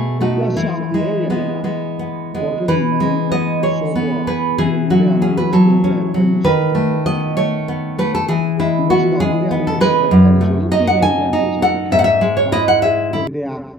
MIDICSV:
0, 0, Header, 1, 2, 480
1, 0, Start_track
1, 0, Key_signature, 4, "major"
1, 0, Tempo, 709220
1, 385, Time_signature, 6, 3, 24, 8
1, 1818, Tempo, 635593
1, 2778, Tempo, 627615
1, 4218, Tempo, 612245
1, 6138, Tempo, 606061
1, 10085, End_track
2, 0, Start_track
2, 0, Title_t, "Nylon-string guitar"
2, 0, Program_c, 0, 24
2, 0, Note_on_c, 0, 47, 45
2, 0, Note_on_c, 0, 57, 32
2, 0, Note_on_c, 0, 68, 54
2, 126, Note_off_c, 0, 68, 0
2, 132, Note_off_c, 0, 57, 0
2, 139, Note_on_c, 0, 57, 30
2, 143, Note_on_c, 0, 66, 40
2, 145, Note_on_c, 0, 63, 36
2, 361, Note_off_c, 0, 57, 0
2, 363, Note_off_c, 0, 47, 0
2, 364, Note_off_c, 0, 63, 0
2, 377, Note_off_c, 0, 66, 0
2, 383, Note_on_c, 0, 52, 41
2, 383, Note_on_c, 0, 64, 46
2, 637, Note_on_c, 0, 56, 33
2, 871, Note_off_c, 0, 56, 0
2, 879, Note_on_c, 0, 56, 31
2, 882, Note_on_c, 0, 59, 35
2, 1102, Note_off_c, 0, 56, 0
2, 1103, Note_off_c, 0, 59, 0
2, 1109, Note_on_c, 0, 56, 25
2, 1113, Note_on_c, 0, 59, 27
2, 1341, Note_off_c, 0, 59, 0
2, 1349, Note_on_c, 0, 59, 29
2, 1561, Note_off_c, 0, 64, 0
2, 1579, Note_off_c, 0, 56, 0
2, 1580, Note_off_c, 0, 59, 0
2, 1587, Note_on_c, 0, 56, 29
2, 1588, Note_on_c, 0, 59, 31
2, 1790, Note_off_c, 0, 52, 0
2, 1793, Note_off_c, 0, 56, 0
2, 1794, Note_off_c, 0, 59, 0
2, 1815, Note_on_c, 0, 52, 43
2, 1816, Note_on_c, 0, 71, 55
2, 2057, Note_on_c, 0, 56, 38
2, 2273, Note_off_c, 0, 71, 0
2, 2293, Note_on_c, 0, 75, 61
2, 2297, Note_on_c, 0, 59, 37
2, 2524, Note_off_c, 0, 75, 0
2, 2526, Note_off_c, 0, 59, 0
2, 2529, Note_on_c, 0, 68, 34
2, 2533, Note_on_c, 0, 73, 47
2, 2773, Note_off_c, 0, 56, 0
2, 2776, Note_on_c, 0, 59, 40
2, 3001, Note_off_c, 0, 73, 0
2, 3010, Note_off_c, 0, 68, 0
2, 3018, Note_on_c, 0, 68, 41
2, 3019, Note_on_c, 0, 71, 55
2, 3227, Note_off_c, 0, 52, 0
2, 3247, Note_off_c, 0, 68, 0
2, 3248, Note_off_c, 0, 71, 0
2, 3257, Note_on_c, 0, 68, 58
2, 3258, Note_off_c, 0, 59, 0
2, 3258, Note_on_c, 0, 52, 44
2, 3487, Note_off_c, 0, 68, 0
2, 3501, Note_on_c, 0, 54, 37
2, 3502, Note_on_c, 0, 66, 48
2, 3732, Note_off_c, 0, 66, 0
2, 3740, Note_on_c, 0, 61, 38
2, 3744, Note_on_c, 0, 68, 56
2, 3858, Note_off_c, 0, 68, 0
2, 3862, Note_on_c, 0, 71, 50
2, 3969, Note_off_c, 0, 54, 0
2, 3978, Note_on_c, 0, 54, 38
2, 3979, Note_off_c, 0, 71, 0
2, 3982, Note_on_c, 0, 69, 50
2, 4208, Note_off_c, 0, 61, 0
2, 4217, Note_on_c, 0, 61, 38
2, 4446, Note_off_c, 0, 54, 0
2, 4455, Note_on_c, 0, 54, 36
2, 4659, Note_off_c, 0, 52, 0
2, 4662, Note_off_c, 0, 69, 0
2, 4690, Note_off_c, 0, 61, 0
2, 4691, Note_off_c, 0, 54, 0
2, 4691, Note_on_c, 0, 51, 49
2, 4693, Note_on_c, 0, 71, 60
2, 4929, Note_on_c, 0, 57, 41
2, 5152, Note_off_c, 0, 71, 0
2, 5174, Note_on_c, 0, 75, 64
2, 5178, Note_on_c, 0, 59, 42
2, 5405, Note_off_c, 0, 75, 0
2, 5410, Note_off_c, 0, 57, 0
2, 5415, Note_on_c, 0, 73, 64
2, 5420, Note_on_c, 0, 57, 39
2, 5653, Note_off_c, 0, 59, 0
2, 5662, Note_on_c, 0, 59, 44
2, 5880, Note_off_c, 0, 73, 0
2, 5891, Note_off_c, 0, 57, 0
2, 5899, Note_on_c, 0, 57, 39
2, 5903, Note_on_c, 0, 71, 62
2, 6020, Note_off_c, 0, 71, 0
2, 6026, Note_on_c, 0, 69, 66
2, 6108, Note_off_c, 0, 51, 0
2, 6131, Note_off_c, 0, 69, 0
2, 6134, Note_on_c, 0, 68, 62
2, 6139, Note_off_c, 0, 57, 0
2, 6139, Note_on_c, 0, 52, 49
2, 6142, Note_off_c, 0, 59, 0
2, 6367, Note_off_c, 0, 68, 0
2, 6379, Note_on_c, 0, 56, 41
2, 6381, Note_on_c, 0, 64, 58
2, 6608, Note_off_c, 0, 64, 0
2, 6623, Note_on_c, 0, 66, 69
2, 6626, Note_on_c, 0, 59, 42
2, 6851, Note_off_c, 0, 66, 0
2, 6853, Note_off_c, 0, 56, 0
2, 6861, Note_on_c, 0, 68, 62
2, 6862, Note_on_c, 0, 56, 44
2, 7094, Note_off_c, 0, 59, 0
2, 7104, Note_on_c, 0, 59, 42
2, 7206, Note_off_c, 0, 68, 0
2, 7232, Note_on_c, 0, 69, 57
2, 7331, Note_off_c, 0, 56, 0
2, 7340, Note_on_c, 0, 56, 40
2, 7341, Note_off_c, 0, 69, 0
2, 7344, Note_on_c, 0, 71, 68
2, 7541, Note_off_c, 0, 52, 0
2, 7573, Note_off_c, 0, 56, 0
2, 7574, Note_off_c, 0, 59, 0
2, 7582, Note_on_c, 0, 42, 55
2, 7816, Note_on_c, 0, 57, 46
2, 8026, Note_off_c, 0, 71, 0
2, 8059, Note_on_c, 0, 63, 46
2, 8060, Note_on_c, 0, 75, 75
2, 8179, Note_off_c, 0, 75, 0
2, 8185, Note_on_c, 0, 78, 64
2, 8301, Note_off_c, 0, 78, 0
2, 8304, Note_on_c, 0, 80, 75
2, 8305, Note_on_c, 0, 69, 46
2, 8536, Note_off_c, 0, 63, 0
2, 8543, Note_off_c, 0, 57, 0
2, 8546, Note_on_c, 0, 63, 52
2, 8758, Note_off_c, 0, 80, 0
2, 8770, Note_off_c, 0, 69, 0
2, 8779, Note_on_c, 0, 69, 43
2, 8779, Note_on_c, 0, 78, 67
2, 8983, Note_off_c, 0, 42, 0
2, 9002, Note_off_c, 0, 78, 0
2, 9012, Note_off_c, 0, 69, 0
2, 9013, Note_off_c, 0, 63, 0
2, 9014, Note_on_c, 0, 44, 56
2, 9014, Note_on_c, 0, 76, 66
2, 9064, Note_off_c, 0, 76, 0
2, 9067, Note_on_c, 0, 78, 68
2, 9107, Note_off_c, 0, 78, 0
2, 9110, Note_on_c, 0, 76, 70
2, 9245, Note_on_c, 0, 56, 48
2, 9353, Note_off_c, 0, 76, 0
2, 9368, Note_on_c, 0, 73, 62
2, 9486, Note_off_c, 0, 73, 0
2, 9490, Note_on_c, 0, 64, 51
2, 9492, Note_on_c, 0, 75, 76
2, 9609, Note_off_c, 0, 75, 0
2, 9615, Note_on_c, 0, 78, 64
2, 9725, Note_off_c, 0, 78, 0
2, 9726, Note_on_c, 0, 68, 46
2, 9728, Note_on_c, 0, 76, 65
2, 9963, Note_off_c, 0, 64, 0
2, 9972, Note_on_c, 0, 64, 48
2, 9974, Note_off_c, 0, 56, 0
2, 10085, Note_off_c, 0, 44, 0
2, 10085, Note_off_c, 0, 64, 0
2, 10085, Note_off_c, 0, 68, 0
2, 10085, Note_off_c, 0, 76, 0
2, 10085, End_track
0, 0, End_of_file